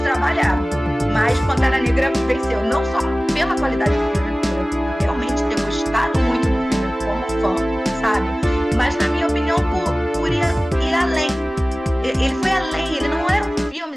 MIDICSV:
0, 0, Header, 1, 4, 480
1, 0, Start_track
1, 0, Tempo, 571429
1, 1322, Time_signature, 4, 2, 24, 8
1, 11537, End_track
2, 0, Start_track
2, 0, Title_t, "Analog polysynth"
2, 0, Program_c, 0, 90
2, 0, Note_on_c, 0, 62, 80
2, 0, Note_on_c, 0, 65, 72
2, 0, Note_on_c, 0, 69, 89
2, 1288, Note_off_c, 0, 65, 0
2, 1289, Note_off_c, 0, 62, 0
2, 1289, Note_off_c, 0, 69, 0
2, 1322, Note_on_c, 0, 64, 73
2, 1323, Note_on_c, 0, 60, 81
2, 1323, Note_on_c, 0, 67, 87
2, 3209, Note_off_c, 0, 60, 0
2, 3209, Note_off_c, 0, 64, 0
2, 3209, Note_off_c, 0, 67, 0
2, 3245, Note_on_c, 0, 62, 77
2, 3245, Note_on_c, 0, 64, 75
2, 3245, Note_on_c, 0, 68, 88
2, 5130, Note_off_c, 0, 62, 0
2, 5130, Note_off_c, 0, 64, 0
2, 5130, Note_off_c, 0, 68, 0
2, 5163, Note_on_c, 0, 60, 77
2, 5163, Note_on_c, 0, 64, 75
2, 5163, Note_on_c, 0, 69, 89
2, 7049, Note_off_c, 0, 60, 0
2, 7049, Note_off_c, 0, 64, 0
2, 7049, Note_off_c, 0, 69, 0
2, 7083, Note_on_c, 0, 62, 80
2, 7083, Note_on_c, 0, 65, 72
2, 7083, Note_on_c, 0, 69, 89
2, 8969, Note_off_c, 0, 62, 0
2, 8969, Note_off_c, 0, 65, 0
2, 8969, Note_off_c, 0, 69, 0
2, 9001, Note_on_c, 0, 67, 85
2, 9002, Note_on_c, 0, 60, 80
2, 9002, Note_on_c, 0, 64, 74
2, 10888, Note_off_c, 0, 60, 0
2, 10888, Note_off_c, 0, 64, 0
2, 10888, Note_off_c, 0, 67, 0
2, 10922, Note_on_c, 0, 62, 78
2, 10922, Note_on_c, 0, 64, 72
2, 10922, Note_on_c, 0, 68, 84
2, 11537, Note_off_c, 0, 62, 0
2, 11537, Note_off_c, 0, 64, 0
2, 11537, Note_off_c, 0, 68, 0
2, 11537, End_track
3, 0, Start_track
3, 0, Title_t, "Analog synth bass"
3, 0, Program_c, 1, 38
3, 122, Note_on_c, 1, 38, 102
3, 290, Note_off_c, 1, 38, 0
3, 361, Note_on_c, 1, 38, 105
3, 529, Note_off_c, 1, 38, 0
3, 602, Note_on_c, 1, 38, 100
3, 770, Note_off_c, 1, 38, 0
3, 842, Note_on_c, 1, 33, 106
3, 1010, Note_off_c, 1, 33, 0
3, 1083, Note_on_c, 1, 35, 97
3, 1250, Note_off_c, 1, 35, 0
3, 1321, Note_on_c, 1, 36, 110
3, 1490, Note_off_c, 1, 36, 0
3, 1563, Note_on_c, 1, 36, 105
3, 1731, Note_off_c, 1, 36, 0
3, 1803, Note_on_c, 1, 36, 106
3, 1971, Note_off_c, 1, 36, 0
3, 2043, Note_on_c, 1, 36, 105
3, 2211, Note_off_c, 1, 36, 0
3, 2283, Note_on_c, 1, 36, 102
3, 2450, Note_off_c, 1, 36, 0
3, 2522, Note_on_c, 1, 36, 104
3, 2690, Note_off_c, 1, 36, 0
3, 2762, Note_on_c, 1, 31, 104
3, 2930, Note_off_c, 1, 31, 0
3, 3002, Note_on_c, 1, 33, 93
3, 3170, Note_off_c, 1, 33, 0
3, 3242, Note_on_c, 1, 35, 110
3, 3410, Note_off_c, 1, 35, 0
3, 3483, Note_on_c, 1, 35, 98
3, 3651, Note_off_c, 1, 35, 0
3, 3722, Note_on_c, 1, 35, 101
3, 3890, Note_off_c, 1, 35, 0
3, 3962, Note_on_c, 1, 35, 97
3, 4130, Note_off_c, 1, 35, 0
3, 4202, Note_on_c, 1, 35, 103
3, 4370, Note_off_c, 1, 35, 0
3, 4442, Note_on_c, 1, 35, 105
3, 4610, Note_off_c, 1, 35, 0
3, 4682, Note_on_c, 1, 32, 96
3, 4850, Note_off_c, 1, 32, 0
3, 4921, Note_on_c, 1, 32, 96
3, 5089, Note_off_c, 1, 32, 0
3, 5162, Note_on_c, 1, 33, 118
3, 5330, Note_off_c, 1, 33, 0
3, 5404, Note_on_c, 1, 33, 100
3, 5571, Note_off_c, 1, 33, 0
3, 5641, Note_on_c, 1, 33, 100
3, 5810, Note_off_c, 1, 33, 0
3, 5882, Note_on_c, 1, 33, 99
3, 6050, Note_off_c, 1, 33, 0
3, 6121, Note_on_c, 1, 33, 107
3, 6290, Note_off_c, 1, 33, 0
3, 6361, Note_on_c, 1, 33, 106
3, 6529, Note_off_c, 1, 33, 0
3, 6601, Note_on_c, 1, 28, 88
3, 6770, Note_off_c, 1, 28, 0
3, 6841, Note_on_c, 1, 36, 97
3, 7009, Note_off_c, 1, 36, 0
3, 7081, Note_on_c, 1, 38, 109
3, 7250, Note_off_c, 1, 38, 0
3, 7323, Note_on_c, 1, 38, 106
3, 7491, Note_off_c, 1, 38, 0
3, 7562, Note_on_c, 1, 38, 104
3, 7730, Note_off_c, 1, 38, 0
3, 7802, Note_on_c, 1, 38, 97
3, 7970, Note_off_c, 1, 38, 0
3, 8041, Note_on_c, 1, 38, 100
3, 8210, Note_off_c, 1, 38, 0
3, 8282, Note_on_c, 1, 38, 104
3, 8450, Note_off_c, 1, 38, 0
3, 8522, Note_on_c, 1, 33, 109
3, 8690, Note_off_c, 1, 33, 0
3, 8762, Note_on_c, 1, 35, 99
3, 8930, Note_off_c, 1, 35, 0
3, 9002, Note_on_c, 1, 36, 107
3, 9170, Note_off_c, 1, 36, 0
3, 9241, Note_on_c, 1, 36, 107
3, 9410, Note_off_c, 1, 36, 0
3, 9481, Note_on_c, 1, 36, 108
3, 9649, Note_off_c, 1, 36, 0
3, 9723, Note_on_c, 1, 36, 106
3, 9891, Note_off_c, 1, 36, 0
3, 9962, Note_on_c, 1, 36, 99
3, 10130, Note_off_c, 1, 36, 0
3, 10202, Note_on_c, 1, 36, 100
3, 10370, Note_off_c, 1, 36, 0
3, 10442, Note_on_c, 1, 31, 99
3, 10610, Note_off_c, 1, 31, 0
3, 10682, Note_on_c, 1, 33, 93
3, 10850, Note_off_c, 1, 33, 0
3, 10922, Note_on_c, 1, 35, 107
3, 11090, Note_off_c, 1, 35, 0
3, 11163, Note_on_c, 1, 35, 98
3, 11330, Note_off_c, 1, 35, 0
3, 11403, Note_on_c, 1, 35, 98
3, 11537, Note_off_c, 1, 35, 0
3, 11537, End_track
4, 0, Start_track
4, 0, Title_t, "Drums"
4, 122, Note_on_c, 9, 42, 68
4, 206, Note_off_c, 9, 42, 0
4, 361, Note_on_c, 9, 36, 95
4, 362, Note_on_c, 9, 48, 60
4, 364, Note_on_c, 9, 42, 80
4, 445, Note_off_c, 9, 36, 0
4, 446, Note_off_c, 9, 48, 0
4, 448, Note_off_c, 9, 42, 0
4, 481, Note_on_c, 9, 48, 57
4, 565, Note_off_c, 9, 48, 0
4, 601, Note_on_c, 9, 42, 91
4, 602, Note_on_c, 9, 47, 71
4, 685, Note_off_c, 9, 42, 0
4, 686, Note_off_c, 9, 47, 0
4, 721, Note_on_c, 9, 47, 69
4, 805, Note_off_c, 9, 47, 0
4, 839, Note_on_c, 9, 42, 87
4, 841, Note_on_c, 9, 45, 84
4, 923, Note_off_c, 9, 42, 0
4, 925, Note_off_c, 9, 45, 0
4, 961, Note_on_c, 9, 45, 81
4, 1045, Note_off_c, 9, 45, 0
4, 1079, Note_on_c, 9, 46, 76
4, 1081, Note_on_c, 9, 43, 104
4, 1163, Note_off_c, 9, 46, 0
4, 1165, Note_off_c, 9, 43, 0
4, 1201, Note_on_c, 9, 43, 92
4, 1285, Note_off_c, 9, 43, 0
4, 1321, Note_on_c, 9, 36, 115
4, 1321, Note_on_c, 9, 42, 68
4, 1405, Note_off_c, 9, 36, 0
4, 1405, Note_off_c, 9, 42, 0
4, 1563, Note_on_c, 9, 36, 93
4, 1563, Note_on_c, 9, 42, 77
4, 1647, Note_off_c, 9, 36, 0
4, 1647, Note_off_c, 9, 42, 0
4, 1802, Note_on_c, 9, 38, 103
4, 1802, Note_on_c, 9, 42, 76
4, 1886, Note_off_c, 9, 38, 0
4, 1886, Note_off_c, 9, 42, 0
4, 2042, Note_on_c, 9, 42, 69
4, 2126, Note_off_c, 9, 42, 0
4, 2284, Note_on_c, 9, 42, 78
4, 2368, Note_off_c, 9, 42, 0
4, 2522, Note_on_c, 9, 42, 87
4, 2606, Note_off_c, 9, 42, 0
4, 2760, Note_on_c, 9, 42, 88
4, 2761, Note_on_c, 9, 38, 106
4, 2844, Note_off_c, 9, 42, 0
4, 2845, Note_off_c, 9, 38, 0
4, 3000, Note_on_c, 9, 42, 81
4, 3084, Note_off_c, 9, 42, 0
4, 3242, Note_on_c, 9, 36, 114
4, 3243, Note_on_c, 9, 42, 69
4, 3326, Note_off_c, 9, 36, 0
4, 3327, Note_off_c, 9, 42, 0
4, 3484, Note_on_c, 9, 36, 95
4, 3484, Note_on_c, 9, 42, 81
4, 3568, Note_off_c, 9, 36, 0
4, 3568, Note_off_c, 9, 42, 0
4, 3723, Note_on_c, 9, 38, 104
4, 3723, Note_on_c, 9, 42, 74
4, 3807, Note_off_c, 9, 38, 0
4, 3807, Note_off_c, 9, 42, 0
4, 3962, Note_on_c, 9, 42, 70
4, 4046, Note_off_c, 9, 42, 0
4, 4202, Note_on_c, 9, 36, 100
4, 4205, Note_on_c, 9, 42, 79
4, 4286, Note_off_c, 9, 36, 0
4, 4289, Note_off_c, 9, 42, 0
4, 4442, Note_on_c, 9, 42, 86
4, 4526, Note_off_c, 9, 42, 0
4, 4681, Note_on_c, 9, 38, 106
4, 4681, Note_on_c, 9, 42, 88
4, 4765, Note_off_c, 9, 38, 0
4, 4765, Note_off_c, 9, 42, 0
4, 4920, Note_on_c, 9, 42, 78
4, 5004, Note_off_c, 9, 42, 0
4, 5162, Note_on_c, 9, 36, 115
4, 5163, Note_on_c, 9, 42, 69
4, 5246, Note_off_c, 9, 36, 0
4, 5247, Note_off_c, 9, 42, 0
4, 5404, Note_on_c, 9, 36, 99
4, 5404, Note_on_c, 9, 42, 80
4, 5488, Note_off_c, 9, 36, 0
4, 5488, Note_off_c, 9, 42, 0
4, 5642, Note_on_c, 9, 38, 106
4, 5642, Note_on_c, 9, 42, 77
4, 5726, Note_off_c, 9, 38, 0
4, 5726, Note_off_c, 9, 42, 0
4, 5883, Note_on_c, 9, 42, 70
4, 5967, Note_off_c, 9, 42, 0
4, 6125, Note_on_c, 9, 42, 79
4, 6209, Note_off_c, 9, 42, 0
4, 6362, Note_on_c, 9, 42, 86
4, 6446, Note_off_c, 9, 42, 0
4, 6600, Note_on_c, 9, 42, 88
4, 6601, Note_on_c, 9, 38, 102
4, 6684, Note_off_c, 9, 42, 0
4, 6685, Note_off_c, 9, 38, 0
4, 6839, Note_on_c, 9, 42, 81
4, 6923, Note_off_c, 9, 42, 0
4, 7081, Note_on_c, 9, 36, 112
4, 7081, Note_on_c, 9, 42, 71
4, 7165, Note_off_c, 9, 36, 0
4, 7165, Note_off_c, 9, 42, 0
4, 7323, Note_on_c, 9, 36, 94
4, 7324, Note_on_c, 9, 42, 76
4, 7407, Note_off_c, 9, 36, 0
4, 7408, Note_off_c, 9, 42, 0
4, 7563, Note_on_c, 9, 38, 106
4, 7563, Note_on_c, 9, 42, 76
4, 7647, Note_off_c, 9, 38, 0
4, 7647, Note_off_c, 9, 42, 0
4, 7803, Note_on_c, 9, 42, 70
4, 7887, Note_off_c, 9, 42, 0
4, 8042, Note_on_c, 9, 36, 96
4, 8042, Note_on_c, 9, 48, 60
4, 8044, Note_on_c, 9, 42, 80
4, 8126, Note_off_c, 9, 36, 0
4, 8126, Note_off_c, 9, 48, 0
4, 8128, Note_off_c, 9, 42, 0
4, 8163, Note_on_c, 9, 48, 55
4, 8247, Note_off_c, 9, 48, 0
4, 8282, Note_on_c, 9, 42, 86
4, 8282, Note_on_c, 9, 47, 70
4, 8366, Note_off_c, 9, 42, 0
4, 8366, Note_off_c, 9, 47, 0
4, 8521, Note_on_c, 9, 42, 90
4, 8605, Note_off_c, 9, 42, 0
4, 8642, Note_on_c, 9, 45, 82
4, 8726, Note_off_c, 9, 45, 0
4, 8759, Note_on_c, 9, 46, 78
4, 8762, Note_on_c, 9, 43, 100
4, 8843, Note_off_c, 9, 46, 0
4, 8846, Note_off_c, 9, 43, 0
4, 8881, Note_on_c, 9, 43, 93
4, 8965, Note_off_c, 9, 43, 0
4, 9001, Note_on_c, 9, 36, 112
4, 9001, Note_on_c, 9, 42, 67
4, 9085, Note_off_c, 9, 36, 0
4, 9085, Note_off_c, 9, 42, 0
4, 9243, Note_on_c, 9, 42, 75
4, 9327, Note_off_c, 9, 42, 0
4, 9360, Note_on_c, 9, 42, 52
4, 9444, Note_off_c, 9, 42, 0
4, 9481, Note_on_c, 9, 38, 98
4, 9481, Note_on_c, 9, 42, 75
4, 9565, Note_off_c, 9, 38, 0
4, 9565, Note_off_c, 9, 42, 0
4, 9721, Note_on_c, 9, 42, 64
4, 9723, Note_on_c, 9, 36, 91
4, 9805, Note_off_c, 9, 42, 0
4, 9807, Note_off_c, 9, 36, 0
4, 9840, Note_on_c, 9, 42, 54
4, 9924, Note_off_c, 9, 42, 0
4, 9961, Note_on_c, 9, 36, 94
4, 9963, Note_on_c, 9, 42, 72
4, 10045, Note_off_c, 9, 36, 0
4, 10047, Note_off_c, 9, 42, 0
4, 10201, Note_on_c, 9, 42, 81
4, 10202, Note_on_c, 9, 36, 88
4, 10285, Note_off_c, 9, 42, 0
4, 10286, Note_off_c, 9, 36, 0
4, 10321, Note_on_c, 9, 42, 49
4, 10405, Note_off_c, 9, 42, 0
4, 10439, Note_on_c, 9, 38, 97
4, 10439, Note_on_c, 9, 42, 83
4, 10523, Note_off_c, 9, 38, 0
4, 10523, Note_off_c, 9, 42, 0
4, 10679, Note_on_c, 9, 42, 74
4, 10763, Note_off_c, 9, 42, 0
4, 10800, Note_on_c, 9, 42, 60
4, 10884, Note_off_c, 9, 42, 0
4, 10921, Note_on_c, 9, 42, 66
4, 11005, Note_off_c, 9, 42, 0
4, 11163, Note_on_c, 9, 36, 88
4, 11163, Note_on_c, 9, 42, 76
4, 11247, Note_off_c, 9, 36, 0
4, 11247, Note_off_c, 9, 42, 0
4, 11281, Note_on_c, 9, 42, 51
4, 11365, Note_off_c, 9, 42, 0
4, 11402, Note_on_c, 9, 38, 100
4, 11402, Note_on_c, 9, 42, 72
4, 11486, Note_off_c, 9, 38, 0
4, 11486, Note_off_c, 9, 42, 0
4, 11537, End_track
0, 0, End_of_file